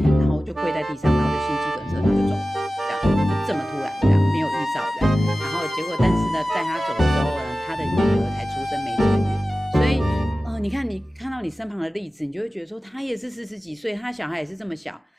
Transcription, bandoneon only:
\new Staff \with { instrumentName = "Bandoneon" } { \time 4/4 \key g \minor \tempo 4 = 121 r4 <d' a'>8 <a' c''>8 <a' d''>4. r8 | r4 <g' bes'>8 <bes' d''>8. <a' c''>16 <g' bes'>8 <ees' g'>8. r16 | r4 <g' c''>8 <bes' d''>8 <c'' ees''>8 <aes' c''>16 <g' bes'>8. r8 | r4 <a' ees''>8 <cis'' e''>8 <d'' fis''>8 <bes' d''>16 <a' c''>8. r8 |
<a' bes' d''>8 r4. <a' bes' d''>8 r4 <a' c'' d''>8 | d''8 r2. r8 | }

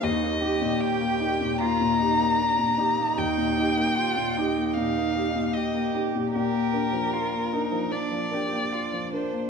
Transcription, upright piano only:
\new Staff \with { instrumentName = "Upright piano" } { \time 4/4 \key ees \major \tempo 4 = 76 ees,16 bes16 <ees' g'>16 bes,8 bes16 <ees' g'>16 bes,16 bes16 bes,16 <ees' g'>16 bes8 bes,16 <ees' g'>16 bes16 | ees,16 bes,16 <ees' g'>16 bes8 bes,16 <ees' g'>16 bes16 bes,16 bes16 <ees' g'>16 bes,8 bes16 <ees' g'>16 bes,16 | bes,16 bes16 <d' bes'>16 f8 bes16 <d' bes'>16 f16 bes16 f16 <d' bes'>16 bes8 f16 <d' bes'>16 bes16 | }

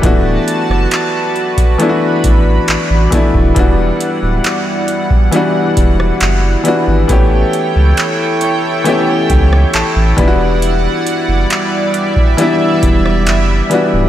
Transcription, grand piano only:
<<
  \new Staff \with { instrumentName = "Grand piano" } { \time 4/4 \key e \dorian \tempo 4 = 68 <e' g'>16 r2. r8. | r1 | r4. cis''8 e''8 g''8 a''8 b''8 | r1 | }
  \new Staff \with { instrumentName = "Grand piano" } { \time 4/4 \key e \dorian <e a b d' fis'>2 <e a b d' e' fis'>4. <e a b d' e'>8 | <e g b d' fis'>2 <e g b d' fis'>4. <e g b d' fis'>8 | <e a b cis' g'>2 <e a b cis' g'>4. <e g b d' e' fis'>8~ | <e g b d' e' fis'>4. r8 <e g b d' e'>4. <e g b d' fis'>8 | }
>>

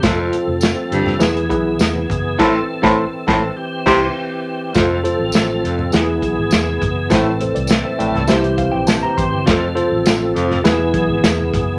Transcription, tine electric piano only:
<<
  \new Staff \with { instrumentName = "Tine electric piano" } { \time 4/4 \key f \major \tempo 4 = 102 << { r1 | r1 | r1 | r8 <a' c''>16 d''8 <c'' e''>16 <d'' e'' g''>16 a''16 e''8 f''16 g''16 a''16 bes''16 c'''8 |
r1 | } \\ { <f' a' c''>4~ <f' a' c''>16 r8. <e' gis' b'>8 <e' gis' b'>4 r8 | <a, e' a' c''>8 r16 <a, e' a' c''>8 r4 r16 <e' g' c'' g''>8 r4 | <f' a' c''>16 r16 <f' a' c''>4~ <f' a' c''>16 r16 <e' gis' b'>4. r8 | <e' a' c''>16 r4. r16 <e' g' c''>4. r8 |
<f' a' c''>16 r16 <f' a' c''>4~ <f' a' c''>16 r16 <e' gis' b'>4. r8 | } >> }
  \new Staff \with { instrumentName = "Tine electric piano" } { \clef bass \time 4/4 \key f \major r2 e4. r8 | r1 | r2 e4. r8 | a,4. r8 c4. r8 |
r2 e4. r8 | }
>>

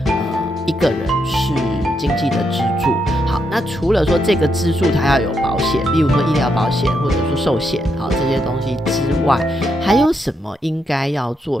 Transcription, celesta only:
\new Staff \with { instrumentName = "Celesta" } { \time 4/4 \key f \major \tempo 4 = 119 a''8 a''4. c'''8 a''4 a''8 | f''4 g''8 bes''2 r8 | r2 e''8 g''8 c'''8 e'''8 | d'''8 f''8 a''8 d'''4. r4 |
r2 r8 e''8 f''8 aes''8 | }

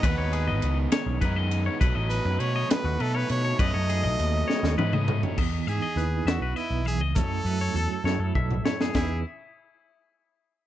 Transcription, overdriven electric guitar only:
\new Staff \with { instrumentName = "Overdriven electric guitar" } { \clef bass \time 6/8 \key e \major \tempo 4. = 67 <gis, dis gis b dis'>2 <gis, dis gis b dis'>4 | <b, fis a dis'>2 <b, fis a dis'>4 | <b, fis a dis'>2 <b, fis a dis'>4 | r2. |
r2. | r2. | }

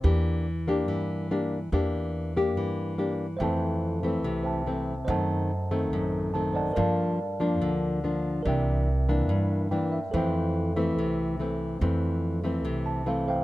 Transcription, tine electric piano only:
\new Staff \with { instrumentName = "Tine electric piano" } { \time 4/4 \key f \major \tempo 4 = 143 << { r1 | r1 | r1 | r2. a''8 d''8 |
r1 | r2. g''8 e''8 | r1 | r2 r8 a''8 f''8 f''8 | } \\ { r1 | r1 | <c'' e'' g'' a''>2~ <c'' e'' g'' a''>8 <c'' e'' g'' a''>4. | <c'' ees'' fis'' a''>2.~ <c'' ees'' fis'' a''>8 <c'' ees'' fis'' a''>8 |
<bes' d'' f'' a''>1 | <bes' d'' e'' g''>1 | <a' c'' e'' g''>1~ | <a' c'' e'' g''>2.~ <a' c'' e'' g''>8 <a' c'' e'' g''>8 | } >> }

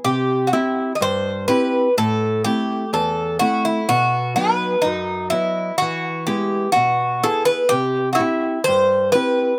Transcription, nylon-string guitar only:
\new Staff \with { instrumentName = "Nylon-string guitar" } { \time 4/4 \tempo 4 = 125 c4 <c' e' g'>4 g,4 <c' e' g'>4 | a,4 <a c' e'>4 e,4 <a c' e'>4 | b,4 <fis b dis'>4 fis,4 <fis b dis''>4 | e4 <gis b e'>4 b,4 <b e' gis'>4 |
c4 <c' e' g'>4 g,4 <c' e' g'>4 | }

